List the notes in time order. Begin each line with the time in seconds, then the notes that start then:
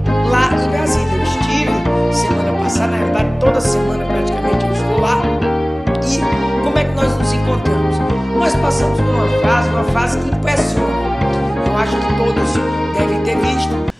0.06 G#1 G#2 G#3 C4 D#4 G#4 C5
0.30 F4
0.50 D#2 G#3 C4 D#4 G4 G#4 D#5
0.86 G#3 C4 D#4 G#4 C5
0.94 F1 C4 D#4 A4
1.21 C4 D#4 F4 A4 C5
1.40 A1
1.66 C4 D#4 F4 A4 D#5
1.85 A#1 A#2 A#3 D4 F4 A#4 D5
2.29 F2 A#3 D4 F4 A#4 D5
2.55 G4
2.65 A#3 D4 F4 A#4 F5
2.72 F2 A#3 D4 F4
3.00 A#3 D4 F4 A#4 C5
3.19 D#1
3.45 E1 A#3 D4 F4 A#4 F5
3.62 F1 G#3 C4 F4 G#4 C5
3.88 G#3 C4 F4
4.09 G#1 G#3 C4 F4 G#4 D#5
4.33 D4 G4
4.44 G#3 C4 F4 G#4 C5
4.52 A#1 A#2
4.76 A#3 D4 F4 G#4 A#4
4.95 C#2 A#4
5.21 D2 A#3 D4 F4 G#4 A#4
5.41 D#2 D#3 A#3 C#4 D#4 G4 A#4
5.86 A#1 A#3 C#4 D#4 G4 C#5
6.11 C#4 G4 A#4
6.21 A#3 C#4 D#4 G4 C#5
6.32 C2
6.56 A#3 C#4 D#4 G4 C5
6.76 F#1
7.01 G1 A#3 C#4 D#4 G4 C5
7.20 G#1 G#2 G#3 C4 D#4 G#4 C5
7.48 F4
7.64 D#2 G#3 C4 D#4 G4 G#4 C5
7.99 G#3 C4 D#4 G#4 C5
8.08 C2 C3 E4 G4 A#4
8.34 A#3 C4 E4 G4 A#4
8.54 F#1
8.78 G1 A#3 C4 E4 G4 A#4
8.97 G#1 G#2 G#3 C4 D#4 G#4 C5
9.42 D#2 G#3 C4 D#4 G#4 D#5
9.77 G#3 C4 D#4 G#4 C5
9.87 F1 A3 C4 F4
10.12 C4 D#4 F4 A4 C5
10.32 G#1
10.57 A1 C4 D#4 F4 A4 D#5
10.76 A#1 A#2 A#3 C#4 F4 A#4 C#5
11.03 A#3 C#4 G4
11.21 C#2 A#3 C#4 F4 A#4 C5
11.49 D#4 G#4
11.55 A#3 C#4 F4 A#4 C#5
11.65 C2 C3
11.91 A#3 C4 D#4 G4 A#4
12.09 C#2
12.36 D2 A#3 C4 D#4 G4 C5
12.54 D#2 D#3 G#3 C4 D#4 G#4 A#4 C5
12.99 D#2 G#3 C4 D#4 G#4 A#4
13.25 A#3 D#4 G4
13.34 G#3 C4 D#4 G#4 A#4
13.43 D#2 D#3
13.69 G3 A#3 D#4 F4 G4 A#4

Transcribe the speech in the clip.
lá em Brasília. Eu estive semana passada, na realidade, toda semana praticamente eu estou lá. E como é que nós nos encontramos? Nós passamos por uma fase, uma fase que impressiona. Eu acho que todos devem ter visto